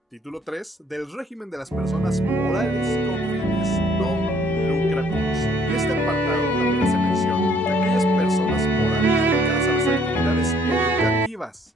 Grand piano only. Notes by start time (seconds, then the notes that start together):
1.71 D2
1.99 A2
2.28 F#4
2.57 D5
2.87 A4
3.14 F#4
3.43 A1
3.72 E2
4.00 G4
4.28 C#5
4.56 A4
4.84 G4
5.13 D2
5.41 A2
5.69 F#4
5.97 D5
6.25 A4
6.53 F#4
6.82 F#2
7.10 F#3
7.38 F#4
7.66 D5
7.93 A4
8.20 F#4
8.49 D2
8.77 A2
9.04 F#4
9.33 B4
9.60 F#4
9.88 B3
10.15 E2
10.44 B3
10.71 G#4 B4
11.00 A2